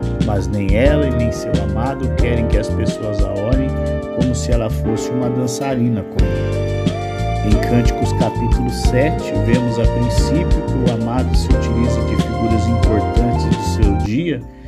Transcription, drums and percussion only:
0.03 snare soft
0.03 closed hi-hat soft
0.21 snare loud
0.35 closed hi-hat medium
0.53 closed hi-hat medium
0.69 kick medium
0.69 closed hi-hat soft
0.86 kick medium
0.86 closed hi-hat medium
1.02 closed hi-hat soft
1.19 closed hi-hat medium
1.36 closed hi-hat soft
1.54 snare medium
1.69 closed hi-hat soft
1.86 closed hi-hat medium
2.03 closed hi-hat soft
2.18 kick medium
2.18 closed hi-hat medium
2.36 closed hi-hat soft
2.52 kick medium
2.52 closed hi-hat medium
2.70 closed hi-hat soft
2.88 snare loud
3.03 closed hi-hat medium
3.19 kick medium
3.19 closed hi-hat medium
3.36 closed hi-hat medium
3.53 kick loud
3.53 closed hi-hat medium
3.69 closed hi-hat soft
3.86 closed hi-hat medium
4.02 closed hi-hat soft
4.21 snare loud
4.35 closed hi-hat soft
4.52 kick medium
4.52 closed hi-hat medium
4.70 snare soft
4.70 closed hi-hat soft
6.19 kick loud
6.19 crash medium
6.35 closed hi-hat soft
6.52 closed hi-hat medium
6.68 closed hi-hat soft
6.86 snare loud
7.01 closed hi-hat soft
7.18 closed hi-hat medium
7.35 closed hi-hat soft
7.51 kick medium
7.51 closed hi-hat medium
7.69 closed hi-hat soft
7.85 kick medium
7.85 closed hi-hat medium
8.02 snare soft
8.02 closed hi-hat soft
8.20 snare loud
8.35 closed hi-hat medium
8.52 kick medium
8.52 closed hi-hat medium
8.68 closed hi-hat medium
8.85 kick loud
8.85 closed hi-hat medium
9.01 closed hi-hat soft
9.19 closed hi-hat medium
9.35 closed hi-hat soft
9.53 snare loud
9.68 closed hi-hat soft
9.84 kick medium
9.84 closed hi-hat medium
10.02 snare soft
10.02 closed hi-hat soft
10.17 kick medium
10.17 closed hi-hat medium
10.35 closed hi-hat soft
10.51 kick medium
10.51 closed hi-hat medium
10.68 closed hi-hat soft
10.86 snare loud
11.00 closed hi-hat medium
11.18 closed hi-hat medium
11.34 kick medium
11.34 closed hi-hat medium
11.51 kick loud
11.51 closed hi-hat medium
11.66 closed hi-hat soft
11.84 closed hi-hat medium
12.00 closed hi-hat soft
12.19 snare loud
12.33 closed hi-hat soft
12.50 closed hi-hat medium
12.67 closed hi-hat soft
12.83 kick medium
12.83 closed hi-hat medium
13.00 closed hi-hat medium
13.16 kick medium
13.16 closed hi-hat medium
13.33 closed hi-hat soft
13.51 snare loud
13.66 closed hi-hat medium
13.82 kick medium
13.82 closed hi-hat medium
14.00 closed hi-hat medium

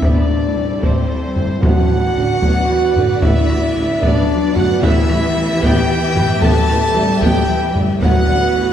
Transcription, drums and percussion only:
0.02 taiko loud
0.83 taiko medium
1.36 taiko low medium
1.63 taiko loud
2.42 taiko medium
2.96 taiko low medium
3.22 taiko loud
3.50 taiko rim soft
4.03 taiko medium
4.56 taiko low medium
4.83 taiko loud
5.10 taiko rim soft
5.63 taiko medium
6.16 taiko low medium
6.42 taiko loud
6.70 taiko rim soft
7.22 taiko medium
7.76 taiko low medium
8.03 taiko loud

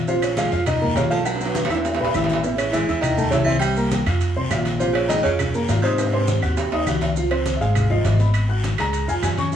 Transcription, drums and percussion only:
0.07 high conga soft
0.07 long guiro medium
0.07 maracas medium
0.22 high conga soft
0.22 high timbale medium
0.22 claves medium
0.22 maracas medium
0.37 high conga medium
0.37 high timbale medium
0.37 low timbale medium
0.37 short guiro medium
0.37 maracas medium
0.51 high conga soft
0.51 short guiro medium
0.51 maracas soft
0.66 high conga soft
0.66 low conga medium
0.66 high timbale loud
0.66 long guiro medium
0.66 claves medium
0.66 maracas medium
0.82 high conga soft
0.82 low conga medium
0.96 high conga medium
0.96 high timbale medium
0.96 low timbale medium
0.96 short guiro medium
0.96 maracas medium
1.11 short guiro medium
1.11 maracas soft
1.26 high timbale medium
1.26 long guiro medium
1.26 claves medium
1.26 maracas medium
1.36 high timbale medium
1.40 high conga soft
1.40 maracas medium
1.45 high timbale medium
1.55 high conga medium
1.55 high timbale loud
1.55 short guiro medium
1.55 maracas medium
1.65 low timbale loud
1.70 high conga soft
1.70 short guiro medium
1.70 claves medium
1.70 maracas soft
1.75 high timbale loud
1.85 high conga soft
1.85 low timbale medium
1.85 long guiro medium
1.85 maracas medium
1.95 low timbale loud
2.00 high conga soft
2.05 low timbale medium
2.14 high conga medium
2.14 low timbale medium
2.14 short guiro medium
2.14 claves medium
2.14 maracas medium
2.24 low timbale medium
2.29 high conga medium
2.29 short guiro medium
2.29 maracas soft
2.33 low timbale loud
2.44 high conga soft
2.44 long guiro medium
2.44 maracas medium
2.58 high conga soft
2.58 high timbale medium
2.58 claves medium
2.58 maracas medium
2.73 high conga medium
2.73 high timbale medium
2.73 low timbale medium
2.73 short guiro medium
2.73 maracas medium
2.88 high conga soft
2.88 short guiro medium
2.88 maracas soft
3.03 high conga soft
3.03 low conga medium
3.03 high timbale medium
3.03 long guiro medium
3.03 claves medium
3.03 maracas medium
3.18 high conga soft
3.18 low conga medium
3.18 maracas medium
3.32 high conga medium
3.32 high timbale medium
3.32 low timbale medium
3.32 short guiro medium
3.32 maracas medium
3.47 high conga medium
3.47 short guiro medium
3.47 maracas soft
3.62 high conga soft
3.62 high timbale medium
3.62 long guiro medium
3.62 claves medium
3.62 maracas medium
3.77 high conga soft
3.77 maracas medium
3.91 high conga loud
3.91 high timbale medium
3.91 low timbale medium
3.91 short guiro medium
3.91 maracas medium
4.06 high conga soft
4.06 high timbale medium
4.06 short guiro medium
4.06 claves medium
4.06 maracas soft
4.21 high conga soft
4.21 high timbale medium
4.21 long guiro medium
4.21 maracas medium
4.36 high conga soft
4.51 high conga medium
4.51 high timbale medium
4.51 low timbale medium
4.51 short guiro medium
4.51 claves medium
4.51 maracas medium
4.65 high conga medium
4.65 high timbale medium
4.65 short guiro medium
4.65 maracas soft
4.80 long guiro medium
4.80 maracas medium
4.95 high conga soft
4.95 high timbale loud
4.95 claves medium
5.10 high conga medium
5.10 high timbale medium
5.10 low timbale medium
5.10 short guiro medium
5.10 maracas medium
5.25 high conga soft
5.25 short guiro medium
5.25 maracas soft
5.39 high conga soft
5.39 low conga medium
5.39 high timbale medium
5.39 long guiro medium
5.39 claves medium
5.39 maracas medium
5.54 high conga soft
5.54 maracas medium
5.68 high conga medium
5.68 high timbale medium
5.68 low timbale medium
5.68 short guiro medium
5.68 maracas medium
5.83 short guiro medium
5.83 maracas soft
5.98 high conga soft
5.98 high timbale loud
5.98 long guiro medium
5.98 claves medium
5.98 maracas medium
6.13 high conga soft
6.13 high timbale medium
6.28 high conga medium
6.28 short guiro medium
6.28 maracas medium
6.42 high conga soft
6.42 short guiro medium
6.42 claves medium
6.42 maracas soft
6.57 high conga soft
6.57 low timbale loud
6.57 long guiro medium
6.57 maracas medium
6.72 high conga soft
6.72 low timbale loud
6.87 high conga medium
6.87 low timbale medium
6.87 short guiro medium
6.87 claves medium
6.87 maracas medium
7.01 high conga medium
7.01 low timbale medium
7.01 short guiro medium
7.01 maracas soft
7.16 high conga soft
7.16 long guiro medium
7.16 maracas medium
7.31 high conga soft
7.31 high timbale medium
7.31 claves medium
7.46 high conga medium
7.46 high timbale medium
7.46 low timbale medium
7.46 short guiro medium
7.46 maracas medium
7.60 high conga soft
7.60 short guiro medium
7.60 maracas soft
7.75 high conga soft
7.75 low conga medium
7.75 high timbale medium
7.75 long guiro medium
7.75 claves medium
7.75 maracas medium
7.90 high conga soft
7.90 low conga medium
8.05 high conga medium
8.05 high timbale medium
8.05 low timbale medium
8.05 short guiro medium
8.05 maracas medium
8.19 short guiro medium
8.19 maracas soft
8.34 high conga soft
8.34 high timbale medium
8.34 long guiro medium
8.34 claves medium
8.34 maracas medium
8.49 high conga soft
8.64 high conga medium
8.64 high timbale medium
8.64 low timbale medium
8.64 short guiro medium
8.64 maracas medium
8.78 high timbale medium
8.78 short guiro medium
8.78 claves medium
8.78 maracas soft
8.93 high conga soft
8.93 high timbale medium
8.93 long guiro medium
8.93 maracas medium
9.08 high conga soft
9.08 maracas medium
9.23 high conga medium
9.23 high timbale loud
9.23 low timbale medium
9.23 short guiro medium
9.23 claves medium
9.23 maracas medium
9.38 high conga medium
9.38 high timbale medium
9.38 short guiro medium
9.38 maracas soft
9.52 maracas medium

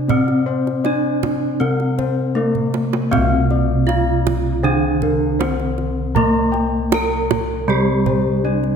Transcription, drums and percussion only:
0.09 kendang low medium
0.28 kendang slap soft
0.67 kendang slap soft
0.85 kendang slap soft
0.85 kendang high soft
1.23 kendang slap soft
1.23 kendang high medium
1.23 kendang low medium
1.61 kendang slap soft
1.80 kendang slap soft
1.99 kendang slap soft
1.99 kendang low soft
2.55 kendang low soft
2.74 kendang high soft
2.93 kendang high medium
3.13 kendang high soft
3.13 kendang low medium
3.50 kendang slap soft
3.89 kendang high soft
4.27 kendang slap soft
4.27 kendang high medium
4.27 kendang low soft
4.65 kendang slap soft
5.02 kendang low medium
5.41 kendang high medium
5.60 kendang slap soft
5.78 kendang slap soft
6.16 kendang low medium
6.54 kendang slap soft
6.92 kendang high medium
7.31 kendang slap soft
7.31 kendang high medium
7.31 kendang low medium
7.69 kendang slap soft
8.06 kendang low medium
8.64 kendang slap soft

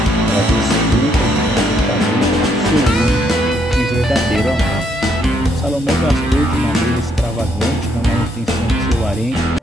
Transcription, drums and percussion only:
0.06 kick medium
0.06 crash medium
0.28 crash loud
0.48 kick medium
0.48 crash medium
0.70 snare loud
0.70 crash loud
0.92 kick medium
0.92 crash medium
1.14 kick loud
1.14 crash medium
1.36 crash medium
1.57 snare loud
1.57 crash medium
1.79 kick medium
1.79 crash medium
2.00 snare medium
2.21 snare medium
2.32 snare medium
2.43 snare loud
2.64 snare loud
2.76 snare loud
2.86 kick loud
2.86 crash loud
3.08 kick loud
3.08 open hi-hat medium
3.30 snare loud
3.30 open hi-hat medium
3.51 open hi-hat medium
3.73 kick loud
3.73 open hi-hat medium
3.94 open hi-hat medium
4.16 snare loud
4.16 open hi-hat medium
4.38 open hi-hat medium
4.59 kick loud
4.59 open hi-hat medium
4.81 open hi-hat medium
5.03 snare loud
5.03 open hi-hat medium
5.24 kick loud
5.24 open hi-hat medium
5.45 kick medium
5.45 open hi-hat medium
5.67 open hi-hat medium
5.89 snare loud
5.89 open hi-hat medium
6.10 kick loud
6.10 open hi-hat medium
6.32 kick loud
6.32 open hi-hat medium
6.53 open hi-hat medium
6.75 snare loud
6.75 open hi-hat medium
6.96 open hi-hat medium
7.18 kick loud
7.18 open hi-hat medium
7.39 open hi-hat medium
7.61 snare loud
7.61 open hi-hat medium
7.83 open hi-hat medium
8.04 kick loud
8.04 open hi-hat medium
8.26 open hi-hat medium
8.48 snare loud
8.48 open hi-hat medium
8.70 kick loud
8.70 open hi-hat medium
8.92 kick loud
8.92 open hi-hat medium
9.13 open hi-hat medium
9.35 snare medium

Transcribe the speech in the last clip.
ela desfruta de contentamento com seu único e verdadeiro amor. Salomão gastou de maneira extravagante na manutenção de seu harém